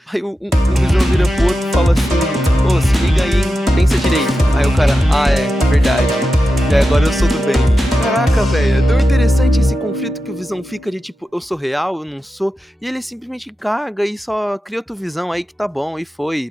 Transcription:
0.52 C2 D#4 A#4 C5 D5, kick, closed hi-hat, ride
0.65 closed hi-hat
0.76 C3, closed hi-hat, ride
0.89 C2 G3, kick, closed hi-hat
1.00 C3, snare, clap, closed hi-hat, ride
1.14 D#3, kick, closed hi-hat
1.25 G3, closed hi-hat, ride
1.38 G1, snare, closed hi-hat
1.49 closed hi-hat, ride
1.62 closed hi-hat
1.73 C2 C3 D#4 A#4 C5 F5, closed hi-hat, ride
1.86 kick, closed hi-hat
1.97 snare, clap, closed hi-hat, ride
2.10 C2 D#4 A#4 C5 D5, closed hi-hat
2.21 G3 D#4 A#4 C5 D5, closed hi-hat, ride
2.34 C3, snare, closed hi-hat
2.45 C2 D#4 A#4 C5 D5, kick, closed hi-hat, ride
2.59 closed hi-hat
2.70 C3, closed hi-hat, ride
2.83 C2 G3, kick, closed hi-hat
2.94 C3, snare, clap, closed hi-hat, ride
3.07 D#3, kick, closed hi-hat
3.18 G3, snare, closed hi-hat, ride
3.32 G1, closed hi-hat, ride
3.43 closed hi-hat, ride
3.56 closed hi-hat
3.67 C2 C3 D#4 A#4 C5 F5, snare, closed hi-hat, ride
3.80 kick, closed hi-hat
3.91 snare, clap, closed hi-hat, ride
3.98 snare, ride
4.04 C2 D#4 A#4 C5 D5, snare, closed hi-hat, ride
4.10 snare, ride
4.15 G3 D#4 A#4 C5 D5, closed hi-hat, ride
4.28 C3, snare, closed hi-hat, ride
4.39 C2 C4 D#4 A#4 C5 D5 D#5, kick, closed hi-hat, ride
4.53 closed hi-hat
4.64 C3, closed hi-hat, ride
4.77 C2 G3, kick, closed hi-hat
4.88 C3, snare, clap, closed hi-hat, ride
5.01 D#3, kick, closed hi-hat
5.12 G3, closed hi-hat, ride
5.25 G1, snare, closed hi-hat
5.36 closed hi-hat, ride
5.50 closed hi-hat
5.61 C2 C3 D#4 A#4 C5 F5, closed hi-hat, ride
5.74 kick, closed hi-hat
5.85 snare, clap, closed hi-hat, ride
5.98 C2 D#4 A#4 C5 D5, closed hi-hat
6.09 G3 D#4 A#4 C5 D5, closed hi-hat, ride
6.22 C3, snare, closed hi-hat
6.33 C2 D#4 A#4 C5 D5, kick, closed hi-hat, ride
6.46 closed hi-hat
6.57 C3, closed hi-hat, ride
6.70 C2 G3, kick, closed hi-hat
6.81 C3, snare, clap, closed hi-hat, ride
6.94 D#3, kick, closed hi-hat
7.05 G3, snare, closed hi-hat, ride
7.19 G1, closed hi-hat, ride
7.30 snare, closed hi-hat, ride
7.43 closed hi-hat
7.54 C2 C3 D#4 A#4 C5 F5, snare, closed hi-hat, ride
7.67 kick, closed hi-hat
7.78 snare, clap, closed hi-hat, ride
7.91 C2 D#4 A#4 C5 D5, snare, closed hi-hat, ride
8.03 G3 D#4 A#4 C5 D5, closed hi-hat
8.16 C3, closed hi-hat
8.27 C2 C3 C4 D#4 A#4 C5 D5, kick, crash
9.00 cross-stick

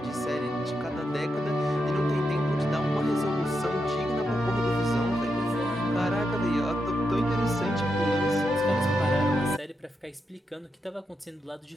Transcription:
Already playing: B1 F#2 B2 F#3 B3 D4 F#4 B4
0.04 D4 F#4 D5 D6
0.26 B3
0.48 D4 F#4
0.68 D4
0.90 D2 D3 A3 D4 F#4 A4 D6
1.12 D4 F#4
1.33 D4 F#4 A4 D5
1.55 F#4 D5
1.75 D4 E4 C5 F#5
1.97 A3 A4
2.17 F#4
2.37 A3 D4
2.57 A2 D4 F#4 D5 D6
2.79 A3 F#4
3.00 D4 G4 A4 E5
3.21 F#4 D5
3.42 D4 F#4 A4 F#5 D6
3.64 A3 A4
3.83 F#4 D5
4.06 A3 D4
4.26 A#1 A#2 A#3 D4 F4 A#4 F5 D6
4.48 A#4
4.68 D4
4.91 D4 A#4
5.10 D4 F4 D5 D6
5.33 A#3
5.53 D4 E4 A#4 C5
5.74 F3 D4
5.95 F3 A#3 D4 F4 A#4 D6
6.16 F3 A#4
6.38 D4 F4
6.59 D4 A#4
6.81 D4 D5
7.01 A#3
7.22 A#3 D4 A4 F5
7.44 F3 D4
7.64 G1 G2 B2 G3 D4 B4 G5 B5
7.86 G3 D5
8.06 D4 D5
8.29 D5 B5
8.48 D4 C5 D5 A5
8.70 B2
8.90 D5
9.12 D3 D4
9.32 D3 B3 B4 G5
9.53 D3 D5

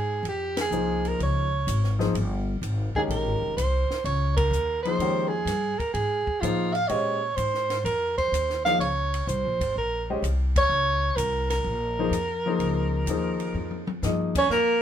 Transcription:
Already playing: G#2 G#4
0.23 F2, ride
0.28 G4
0.57 snare, ride
0.61 G#4
0.71 C2 F3 A#3 D#4 G#4 C5, hi-hat pedal
1.05 A#4, ride
1.19 C#2 C#5, ride
1.67 G#1, hi-hat pedal, ride
1.84 snare
1.99 F3 A#3 D#4 G#4 C5, snare
2.14 G1, ride
2.62 G#1, hi-hat pedal, ride
2.95 D#3 G#3 C#4 G4 G#4 A#4, muted upright bass stroke, kick
3.08 A#1 A#4, ride
3.25 G#1
3.41 F1
3.57 C2 C5, hi-hat pedal, ride
3.90 muted upright bass stroke, snare
4.04 C#2 C#5, ride
4.36 A#4, kick, ride
4.51 D#2, hi-hat pedal
4.83 F3 A#3 D#4 C5, ride
4.87 G#4 C5
4.98 F2 D#3 G#3 C#4 G4 A#4, ride
5.28 G#4
5.45 G2, snare, hi-hat pedal, ride
5.78 A#4, muted upright bass stroke, kick, ride
5.94 G#2 G#4, ride
6.27 muted upright bass stroke, kick
6.41 A2 F3 A#3 D#4 F4 G#4 C5, hi-hat pedal, ride
6.74 F5, ride
6.88 A#2 G#3 C#4 G4 C5 C#5 D#5, ride
7.36 G#2 C5, hi-hat pedal, ride
7.54 snare
7.70 snare, ride
7.84 F2 A#4, ride
8.18 C5, kick, ride
8.32 D#2, hi-hat pedal, ride
8.49 snare
8.65 F3 A#3 D#4 G#4 C5 F5, snare, ride
8.79 C#2 C#5, ride
9.14 ride
9.27 C2 C5, hi-hat pedal
9.44 A#1
9.59 G#1, kick, ride
9.76 A#1 A#4
10.10 G#3 C#4 G4 C5 D#5
10.22 C2, hi-hat pedal, ride
10.56 C#5, kick, ride
10.69 C#2
11.16 C2 A#4, hi-hat pedal, ride
11.50 A#4, snare, ride
11.64 A#1
11.99 F3 A#3 D#4 G#4 C5
12.11 F2, hi-hat pedal, ride
12.46 F3 A#3 D#4 G#4 C5
12.59 C#2, ride
13.06 D#2 F3 A#3 D#4, hi-hat pedal, ride
13.10 G#4 C5
13.40 ride
13.54 F2, mid tom
13.71 mid tom
13.87 mid tom
14.02 G2 F3 A#3 D#4 G#4 D#5, snare, hi-hat pedal
14.35 C#4 C#5, kick, crash
14.49 F2 A#3 A#4, snare

